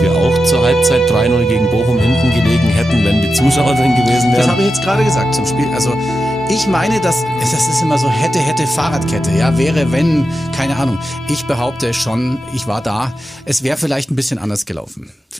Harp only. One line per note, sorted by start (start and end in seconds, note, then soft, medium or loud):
0.00 1.97 E2 soft
0.00 2.03 D#4 soft
0.00 2.81 B4 soft
0.23 0.66 F#4 soft
0.23 0.66 A4 soft
0.67 1.53 F#4 soft
0.67 1.54 A4 soft
1.10 2.02 B2 soft
1.55 2.02 F#4 soft
1.55 2.03 A4 soft
1.98 3.42 E2 soft
2.42 3.41 B3 soft
2.88 4.40 E4 soft
2.88 3.42 G4 soft
3.38 4.91 C2 soft
3.89 5.47 A3 soft
4.41 6.07 E4 soft
4.41 8.31 A4 soft
4.93 6.74 C2 soft
5.48 8.85 A3 soft
6.08 6.75 E4 soft
6.08 8.07 F#4 soft
6.70 8.84 B1 soft
7.36 8.98 B3 soft
8.08 8.86 D#4 soft
8.08 8.86 F#4 soft
8.80 13.12 E1 soft
8.85 13.17 B1 soft
8.90 13.22 E3 soft
8.95 13.27 G3 soft
8.99 13.31 B3 soft
9.04 13.36 E4 soft